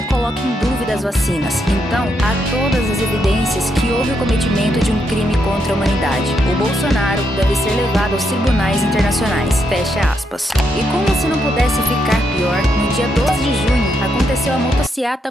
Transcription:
0.10 D2 A4, kick
0.36 D3 A3 D4 F#4, closed hi-hat
0.62 D2 D3 A3 D4 F#4, kick, snare
0.88 D2, closed hi-hat
1.14 C#2 E4, kick, snare
1.29 high tom
1.40 C#2 E3 G#3 C#4 E4
1.54 mid tom
1.67 F2 E3 G#3 B3 C#4 E4, kick, snare
1.93 floor tom
2.07 floor tom
2.19 F#1 F#2 C#4 A4 E5 F#5 C#6, kick, crash
2.45 F#1 C#3 E4, closed hi-hat
2.72 F#1 E3 F#4, kick, snare
2.97 F#1 A3 F#4, snare, closed hi-hat
3.24 F#1 F#4, kick
3.50 F#1 C#4, closed hi-hat
3.77 D2 E4 F#4, kick, snare
4.02 E1 E2 B3 G#4 B5 D6, closed hi-hat
4.29 E1 E2, kick
4.54 D2 B2, closed hi-hat
4.81 E1 E3, kick, snare
5.07 E1 G#3, closed hi-hat
5.33 E1 E4, kick
5.58 E1 D4, closed hi-hat
5.85 E1 E4, kick, snare
5.90 B3
6.11 C#2 G#3, closed hi-hat
6.38 C2 C3 C4 G4 B5 C6, kick
6.63 C2 E3 E4, closed hi-hat
6.90 C2 E3, kick, snare
7.16 C2 G3 G4, snare, closed hi-hat
7.42 C2 E4, kick
7.68 C2 B3, closed hi-hat
7.94 F#2 E4, kick, snare
8.20 G3, closed hi-hat
8.44 E1 E2 G#4 B5 D6, kick
8.72 D2 B2, closed hi-hat
8.99 E1 E3, kick, snare
9.25 E1 G#3, snare, closed hi-hat
9.50 E1 E4, kick
9.76 E1 D4, closed hi-hat
10.02 kick, crash
10.55 D2 D3 A3 D4 F#4 A4 D5 F#5 D6, kick, crash
10.81 D2 D3 A3 D4 F#4, ride
11.07 D3 A3 D4 F#4 E5, kick, snare, clap, ride
11.33 D2 D3 A3 D4 F#4, ride
11.59 D2 D3 A3 D4 F#4 D5, kick, ride
11.85 D2 D3 A3 D4 F#4, ride
12.11 B1 D3 A3 D4 F#4 B4, kick, snare, clap, ride
12.37 C#2 C#3 E3 G#3 C#4 E4 G#4 C#5 E5 C#6, ride
12.54 C#5
12.64 C#2 C#3 E3 G#3 C#4 E4, kick, ride
12.89 C#2 C#3 E3 G#3 C#4 E4, ride
13.16 C#2 C#3 E3 G#3 C#4 E4 C#5, kick, snare, clap, ride
13.41 C#2 C#3 E3 G#3 C#4 E4 B4, ride
13.67 C#2 C#3 E3 G#3 C#4 E4 C#5, kick, ride
13.93 C#2 C#3 E3 G#3 C#4 E4, ride
14.19 C#2 C#3 E3 G#3 C#4 E4, kick, snare, clap, ride
14.45 E2 C#3 E3 G#3 C#4 E4, ride
14.59 snare
14.71 F#1 F#2 C#3 F#3 A3 C#4 F#4 A4 F#5, kick, ride

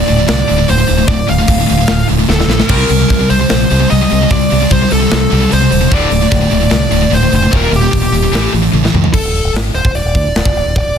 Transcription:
Already playing: D5
0.06 D1 D2 A2, open hi-hat
0.16 D2 A2
0.27 C2 D2 A2 D5, snare, open hi-hat
0.48 D1 D2 A2, open hi-hat
0.57 D2 A2
0.68 D1 D2 A2 C5, open hi-hat
0.77 D2 A2
0.87 D1 D2 A2, open hi-hat
0.97 D2 A2
1.07 D1 D2 A2 D5, kick, open hi-hat
1.27 D1 D2 A2 F5, open hi-hat
1.38 D2 A2
1.48 D1 D2 A2, kick, open hi-hat
1.58 D2 A2
1.66 D2 A2, open hi-hat
1.71 D1
1.78 D2 A2
1.87 D1 D2 A2, snare, open hi-hat
2.08 D1 D2 A2, open hi-hat
2.18 D2 A2
2.28 D1 D2 A2 A4, snare
2.38 D2 A2, snare
2.48 A#1 D2 A2, snare
2.58 D2 A2, snare
2.68 C2 C3 G3 C4 A#4, kick, open hi-hat, crash
2.89 C2 C3 G3, open hi-hat
2.99 C3 G3
3.08 C2 C3 G3, kick, snare, open hi-hat
3.19 C3 G3
3.29 C2 C3 G3 C5, open hi-hat
3.40 C3 G3
3.49 A#1 C3 G3, snare, open hi-hat
3.70 C2 C3 G3, open hi-hat
3.80 C3 G3
3.90 C2 C3 G3 D#5, open hi-hat
4.01 C3 G3
4.10 C2 C3 G3, open hi-hat
4.22 C3 G3
4.30 C2 C3 G3 D5, kick, open hi-hat
4.51 C2 C3 G3, open hi-hat
4.62 C3 G3
4.70 C2 C3 G3 C5, kick, open hi-hat
4.82 C3 G3
4.91 C2 C3 G3 A4, open hi-hat
5.02 C3 G3
5.11 C2 C3 G3, snare, open hi-hat
5.32 C2 C3 G3, open hi-hat
5.43 C3 G3
5.49 C2 C3 G3, open hi-hat
5.54 C5
5.61 C3 G3
5.70 D#1 C3 G3, open hi-hat
5.80 C3 G3
5.90 D1 D2 A2 D3 D5, kick, open hi-hat
6.11 D1 D2 A2, open hi-hat
6.22 D2 A2
6.31 D1 D2 A2, kick, snare, open hi-hat
6.41 D2 A2
6.51 D1 D2 A2 D5, open hi-hat
6.61 D2 A2
6.70 C2 D2 A2, snare, open hi-hat
6.91 D1 D2 A2, open hi-hat
7.02 D2 A2
7.11 D1 D2 A2 C5, open hi-hat
7.23 D2 A2
7.32 F1 D2 A2 C5, open hi-hat
7.43 D2 A2
7.51 D#1 D#2 A#2 D#3, kick, open hi-hat
7.56 A#4
7.70 D#1 D#2 A#2, open hi-hat
7.76 G4
7.81 D#2 A#2
7.91 D#1 D#2 A#2, kick, open hi-hat
8.02 D#2 A#2
8.12 D#1 D#2 A#2, open hi-hat
8.23 D#2 A#2
8.31 A1 A2 E3 A3, snare, open hi-hat
8.53 A1 A2 E3, open hi-hat
8.62 A2 E3
8.72 A1 A2 E3, high tom
8.84 A2 E3, snare
8.94 C#2 A2 E3, mid tom
9.04 A2 E3, floor tom
9.14 D1 A4, kick, crash
9.24 D1
9.35 open hi-hat
9.44 D1
9.54 G#1, snare, open hi-hat
9.74 D1 C5, open hi-hat
9.85 D1, kick
9.95 D1 D5, open hi-hat
10.05 D1
10.15 D2, kick, open hi-hat
10.27 D1
10.35 D1, snare, open hi-hat
10.45 F1, kick
10.56 D1, open hi-hat
10.65 D1
10.76 D1 D5, kick, open hi-hat
10.86 D1

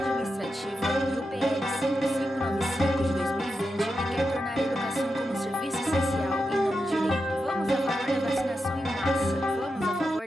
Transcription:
Already playing: G2 C3 G3 C4
0.02 G4, tabla na
0.21 G3 G4, tabla te
0.43 A#3, tabla te
0.63 G4, tabla te
0.78 G3
0.82 C4, tabla na, tabla ge
1.02 tabla ge
1.22 G4, tabla te
1.32 G2, tabla te
1.41 C4, tabla ke
1.52 tabla te
1.62 A#3, tabla na
1.81 C4, tabla te
1.91 C3
2.01 C4, tabla te
2.21 G4, tabla te
2.40 G4, tabla na, tabla ge
2.49 G3
2.60 A#3, tabla ge
2.80 C4, tabla na, tabla ge
3.00 tabla ge
3.04 G3
3.19 G4, tabla na
3.40 A#3, tabla te
3.59 G2 G3, tabla te
3.78 A#3, tabla te
3.98 G4, tabla na, tabla ge
4.16 C3 C4, tabla ge
4.36 tabla na
4.56 C4, tabla ke
4.72 G3 A#3, tabla na
4.96 C4, tabla te
5.15 C4, tabla te
5.29 G3
5.34 G4, tabla te
5.54 G4, tabla na
5.73 A#3, tabla ke
5.84 G2 D#4
5.93 C4, tabla na, tabla ge
6.12 G4, tabla ge
6.31 G4, tabla na
6.42 C3
6.51 G4, tabla te
6.71 F4, tabla te
6.90 D#4, tabla te
6.98 G3
7.09 C5, tabla na, tabla ge
7.29 G4, tabla ge
7.48 G4, tabla na
7.54 G3
7.68 C4, tabla ke
7.87 A#3, tabla na
8.06 G2 C4, tabla te
8.26 C4, tabla te
8.46 tabla te
8.64 C3, tabla na, tabla ge
8.84 A#3, tabla ge
9.03 C4, tabla na, tabla ge
9.20 G3 G4, tabla ge
9.42 G4, tabla na
9.61 G4, tabla te
9.75 G3
9.81 F4, tabla ke
10.00 D#4, tabla te

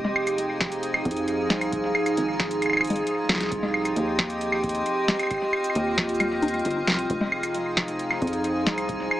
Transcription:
Already playing: F1 F3 D#4 G#4
0.05 low conga
0.16 claves
0.27 closed hi-hat, cabasa, claves
0.38 closed hi-hat
0.60 kick, snare, closed hi-hat
0.72 closed hi-hat, cabasa
0.83 closed hi-hat
0.94 claves
1.05 F2, kick, closed hi-hat
1.11 closed hi-hat
1.17 closed hi-hat
1.28 closed hi-hat
1.50 C2, snare, closed hi-hat, low conga, cabasa
1.61 closed hi-hat, claves
1.72 kick, closed hi-hat
1.95 claves
2.06 closed hi-hat, cabasa, claves
2.17 G#1, closed hi-hat
2.40 kick, snare, closed hi-hat
2.51 closed hi-hat, cabasa
2.62 closed hi-hat, claves
2.66 claves
2.70 claves
2.73 claves
2.77 claves
2.81 closed hi-hat, claves
2.87 closed hi-hat
2.90 closed hi-hat, low conga
2.93 closed hi-hat
2.96 closed hi-hat
3.07 closed hi-hat
3.29 C2, snare, closed hi-hat
3.32 snare
3.35 snare
3.38 snare
3.40 snare, closed hi-hat
3.43 snare
3.46 snare
3.49 C4 G4 D#5, kick, snare, closed hi-hat
3.63 low conga
3.74 claves
3.85 closed hi-hat, cabasa, claves
3.96 D#2, closed hi-hat
4.19 kick, snare, closed hi-hat
4.30 closed hi-hat, cabasa
4.41 closed hi-hat
4.52 claves
4.63 kick, closed hi-hat
4.69 closed hi-hat
4.75 closed hi-hat
4.86 closed hi-hat
5.08 snare, closed hi-hat, low conga, cabasa
5.19 closed hi-hat, claves
5.23 claves
5.27 closed hi-hat, claves
5.31 F4, kick, claves
5.34 claves
5.38 claves
5.53 claves
5.64 closed hi-hat, cabasa
5.70 claves
5.75 D#2, closed hi-hat
5.98 kick, snare, closed hi-hat
6.09 closed hi-hat
6.14 cabasa
6.20 closed hi-hat, low conga, claves
6.42 closed hi-hat, low conga
6.48 closed hi-hat
6.54 closed hi-hat
6.59 closed hi-hat
6.65 G1, closed hi-hat
6.71 closed hi-hat
6.87 C2, snare, closed hi-hat
6.90 snare
6.92 snare
6.94 snare
6.96 snare, closed hi-hat
7.10 F1 F3 D#4 G#4, kick, closed hi-hat
7.21 low conga
7.32 claves
7.43 closed hi-hat, cabasa, claves
7.54 closed hi-hat
7.77 kick, snare, closed hi-hat
7.88 closed hi-hat, cabasa
7.99 closed hi-hat
8.11 claves
8.22 F2, kick, closed hi-hat
8.27 closed hi-hat
8.33 closed hi-hat
8.44 closed hi-hat
8.66 C2, snare, closed hi-hat, low conga, cabasa
8.78 closed hi-hat, claves
8.89 kick, closed hi-hat
9.11 claves

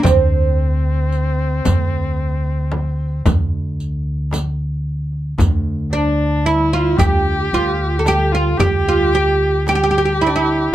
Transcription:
0.03 D2 C4, riq, darbuka dum, frame drum
1.12 riq, darbuka ka
1.65 D2, riq, frame drum, darbuka dum
2.72 darbuka tek, frame drum
3.26 D2, riq, darbuka dum, frame drum
3.79 riq, darbuka ka
4.31 riq, darbuka tek, frame drum
5.12 darbuka ka
5.38 D2, riq, darbuka dum, frame drum
5.92 D4
6.45 E4, riq
6.73 F4
6.98 D2 G4, riq, darbuka dum, frame drum
7.53 D2 F4
7.99 A4
8.05 G4, riq, darbuka tek, frame drum
8.32 F4
8.58 D2 G4, riq, darbuka dum, frame drum
8.89 F4
9.13 G4, riq, darbuka ka
9.67 G4, riq, darbuka tek, frame drum
9.75 G4
9.84 G4
9.91 G4
9.98 G4
10.05 G4
10.21 E4
10.27 D4
10.36 E4

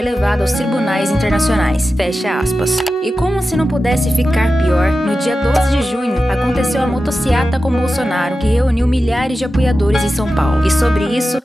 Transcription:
Already playing: B3
0.03 muted upright bass stroke
0.17 C#2
0.53 E3 G#3 B3 C#4 D#4
1.15 A#1
1.28 B1 F#3 A#3 B3 C#4 D#4
2.06 F#4
2.42 A#1
3.17 A#1
3.53 B1 F#3 A#3 B3 C#4 F#4
3.90 C#2 E3 G#3 B3 C#4 D#5
4.25 D#4
4.31 E4
4.68 D#4
5.07 C#4
5.42 C#2
5.82 B3
6.16 B1
6.53 D2 F3 G#3 B3 D4 E4
6.89 G3
6.96 G#3
7.16 C#2
7.29 D#2 D#3 F#3 A#3 C#4 D#4
7.34 A#3
7.71 B3
7.93 C#4
8.42 C#2
8.79 C#2 D#4 G#4
9.03 C#4 F#4
9.17 D#2 A#3 D#4
9.40 G#3 C#4
9.54 C#2 E3 G#3 B3 C#4 D#4
9.91 B1 C#4
10.25 C#2 E3 E4
10.29 G#3 B3 C#4 D4 D#4
10.37 D#4
11.07 B3

